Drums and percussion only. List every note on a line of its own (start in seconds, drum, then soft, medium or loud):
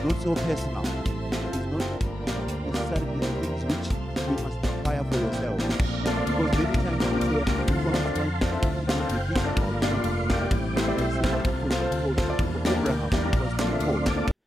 0.10 kick medium
0.10 closed hi-hat medium
0.36 snare loud
0.36 closed hi-hat medium
0.58 closed hi-hat medium
0.84 snare medium
0.84 closed hi-hat medium
1.06 kick medium
1.06 closed hi-hat medium
1.32 snare medium
1.32 closed hi-hat medium
1.53 closed hi-hat medium
1.80 snare medium
1.80 closed hi-hat medium
2.01 kick medium
2.01 closed hi-hat medium
2.27 snare loud
2.27 closed hi-hat medium
2.48 closed hi-hat medium
2.74 snare medium
2.74 closed hi-hat medium
2.96 kick medium
2.96 closed hi-hat medium
3.22 snare medium
3.22 closed hi-hat medium
3.43 closed hi-hat medium
3.70 snare loud
3.70 closed hi-hat medium
3.90 kick medium
3.90 closed hi-hat medium
4.16 snare loud
4.16 closed hi-hat medium
4.38 closed hi-hat medium
4.63 kick medium
4.63 snare medium
4.63 closed hi-hat medium
4.85 kick medium
4.85 closed hi-hat medium
5.12 snare medium
5.12 closed hi-hat medium
5.32 snare soft
5.59 snare medium
5.69 snare medium
5.79 kick loud
5.79 crash loud
6.06 snare loud
6.06 ride medium
6.27 ride medium
6.53 kick loud
6.53 snare loud
6.53 ride medium
6.74 kick loud
6.74 ride medium
7.00 snare loud
7.00 ride medium
7.21 ride medium
7.47 kick medium
7.47 snare loud
7.47 ride medium
7.68 kick loud
7.68 ride medium
7.94 snare loud
7.94 ride medium
8.15 ride medium
8.41 kick medium
8.41 snare loud
8.41 ride medium
8.63 kick loud
8.63 ride medium
8.89 snare loud
8.89 ride medium
9.09 ride medium
9.36 kick medium
9.36 snare loud
9.36 ride medium
9.57 kick loud
9.57 ride medium
9.82 snare loud
9.82 ride medium
10.04 ride medium
10.30 kick medium
10.30 snare loud
10.30 ride medium
10.51 kick loud
10.51 ride medium
10.77 snare loud
10.77 ride medium
10.98 ride medium
11.24 kick medium
11.24 snare loud
11.24 ride medium
11.45 kick loud
11.45 ride medium
11.71 snare loud
11.71 ride medium
11.92 ride medium
12.18 kick loud
12.18 snare loud
12.18 ride medium
12.39 kick loud
12.39 ride medium
12.65 snare loud
12.65 ride medium
12.86 ride medium
13.12 kick medium
13.12 snare loud
13.12 ride medium
13.33 kick loud
13.33 ride medium
13.59 snare loud
13.59 clap loud
13.59 ride medium
13.80 ride medium
14.06 kick medium
14.06 snare loud
14.06 clap medium
14.06 ride medium
14.28 kick loud
14.28 ride medium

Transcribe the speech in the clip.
not so personal, is not necessarily the things which you must acquire for yourself. Because many times we say, the promised land, it must be things about me. And I said for, for, for Abraham, it was twofold.